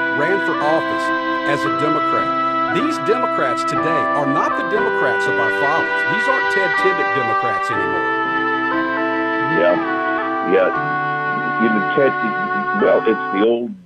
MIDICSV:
0, 0, Header, 1, 4, 480
1, 0, Start_track
1, 0, Tempo, 1047120
1, 760, Time_signature, 3, 2, 24, 8
1, 1721, Tempo, 1000000
1, 5081, Tempo, 1027397
1, 5561, Tempo, 1073345
1, 6302, End_track
2, 0, Start_track
2, 0, Title_t, "Bagpipes"
2, 0, Program_c, 0, 109
2, 0, Note_on_c, 0, 71, 72
2, 248, Note_off_c, 0, 71, 0
2, 248, Note_on_c, 0, 74, 52
2, 282, Note_off_c, 0, 74, 0
2, 282, Note_on_c, 0, 72, 69
2, 762, Note_off_c, 0, 72, 0
2, 762, Note_on_c, 0, 76, 85
2, 1229, Note_off_c, 0, 76, 0
2, 1229, Note_on_c, 0, 78, 76
2, 1248, Note_off_c, 0, 78, 0
2, 1248, Note_on_c, 0, 76, 76
2, 1282, Note_off_c, 0, 76, 0
2, 1282, Note_on_c, 0, 74, 66
2, 1312, Note_off_c, 0, 74, 0
2, 1312, Note_on_c, 0, 76, 73
2, 1730, Note_off_c, 0, 76, 0
2, 1730, Note_on_c, 0, 74, 79
2, 2068, Note_off_c, 0, 74, 0
2, 2068, Note_on_c, 0, 76, 72
2, 2085, Note_off_c, 0, 76, 0
2, 2085, Note_on_c, 0, 72, 72
2, 2210, Note_off_c, 0, 72, 0
2, 2210, Note_on_c, 0, 71, 82
2, 3153, Note_off_c, 0, 71, 0
2, 3153, Note_on_c, 0, 67, 74
2, 3628, Note_off_c, 0, 67, 0
2, 3628, Note_on_c, 0, 69, 76
2, 4101, Note_off_c, 0, 69, 0
2, 4101, Note_on_c, 0, 72, 78
2, 4223, Note_off_c, 0, 72, 0
2, 4223, Note_on_c, 0, 69, 68
2, 4578, Note_off_c, 0, 69, 0
2, 4578, Note_on_c, 0, 66, 70
2, 4807, Note_off_c, 0, 66, 0
2, 4807, Note_on_c, 0, 69, 66
2, 4825, Note_off_c, 0, 69, 0
2, 4825, Note_on_c, 0, 67, 66
2, 5073, Note_off_c, 0, 67, 0
2, 5073, Note_on_c, 0, 66, 71
2, 6015, Note_off_c, 0, 66, 0
2, 6015, Note_on_c, 0, 69, 61
2, 6035, Note_off_c, 0, 69, 0
2, 6035, Note_on_c, 0, 66, 61
2, 6302, Note_off_c, 0, 66, 0
2, 6302, End_track
3, 0, Start_track
3, 0, Title_t, "Cello"
3, 0, Program_c, 1, 42
3, 0, Note_on_c, 1, 64, 100
3, 2193, Note_off_c, 1, 64, 0
3, 2196, Note_on_c, 1, 67, 104
3, 3634, Note_on_c, 1, 64, 99
3, 3641, Note_off_c, 1, 67, 0
3, 5085, Note_on_c, 1, 62, 78
3, 5092, Note_off_c, 1, 64, 0
3, 6282, Note_off_c, 1, 62, 0
3, 6302, End_track
4, 0, Start_track
4, 0, Title_t, "Steel-string acoustic guitar"
4, 0, Program_c, 2, 25
4, 0, Note_on_c, 2, 48, 61
4, 0, Note_on_c, 2, 60, 48
4, 0, Note_on_c, 2, 64, 47
4, 272, Note_off_c, 2, 60, 0
4, 276, Note_off_c, 2, 64, 0
4, 277, Note_on_c, 2, 60, 43
4, 282, Note_on_c, 2, 64, 46
4, 756, Note_off_c, 2, 48, 0
4, 761, Note_on_c, 2, 48, 61
4, 763, Note_on_c, 2, 71, 48
4, 997, Note_off_c, 2, 60, 0
4, 1002, Note_on_c, 2, 60, 45
4, 1239, Note_off_c, 2, 64, 0
4, 1245, Note_on_c, 2, 64, 54
4, 1716, Note_off_c, 2, 60, 0
4, 1719, Note_off_c, 2, 64, 0
4, 1721, Note_on_c, 2, 60, 48
4, 1725, Note_on_c, 2, 64, 50
4, 1726, Note_off_c, 2, 71, 0
4, 1728, Note_on_c, 2, 71, 54
4, 2203, Note_on_c, 2, 55, 61
4, 2204, Note_off_c, 2, 71, 0
4, 2205, Note_off_c, 2, 48, 0
4, 2206, Note_on_c, 2, 71, 52
4, 2253, Note_off_c, 2, 60, 0
4, 2255, Note_off_c, 2, 64, 0
4, 2442, Note_on_c, 2, 62, 46
4, 2690, Note_on_c, 2, 64, 49
4, 2799, Note_off_c, 2, 64, 0
4, 3163, Note_off_c, 2, 62, 0
4, 3164, Note_off_c, 2, 71, 0
4, 3170, Note_on_c, 2, 62, 50
4, 3177, Note_on_c, 2, 71, 55
4, 3637, Note_on_c, 2, 48, 63
4, 3640, Note_off_c, 2, 71, 0
4, 3642, Note_on_c, 2, 69, 51
4, 3657, Note_off_c, 2, 55, 0
4, 3686, Note_off_c, 2, 62, 0
4, 3878, Note_on_c, 2, 60, 48
4, 4110, Note_on_c, 2, 64, 57
4, 4591, Note_off_c, 2, 64, 0
4, 4594, Note_off_c, 2, 60, 0
4, 4596, Note_on_c, 2, 60, 49
4, 4598, Note_on_c, 2, 64, 52
4, 4601, Note_off_c, 2, 69, 0
4, 4603, Note_on_c, 2, 69, 55
4, 5079, Note_off_c, 2, 48, 0
4, 5079, Note_on_c, 2, 50, 62
4, 5082, Note_off_c, 2, 69, 0
4, 5084, Note_on_c, 2, 69, 51
4, 5128, Note_off_c, 2, 64, 0
4, 5321, Note_off_c, 2, 60, 0
4, 5323, Note_on_c, 2, 60, 44
4, 5560, Note_on_c, 2, 66, 51
4, 6038, Note_off_c, 2, 66, 0
4, 6039, Note_off_c, 2, 69, 0
4, 6044, Note_off_c, 2, 60, 0
4, 6046, Note_on_c, 2, 60, 46
4, 6048, Note_on_c, 2, 66, 45
4, 6052, Note_on_c, 2, 69, 52
4, 6302, Note_off_c, 2, 50, 0
4, 6302, Note_off_c, 2, 60, 0
4, 6302, Note_off_c, 2, 66, 0
4, 6302, Note_off_c, 2, 69, 0
4, 6302, End_track
0, 0, End_of_file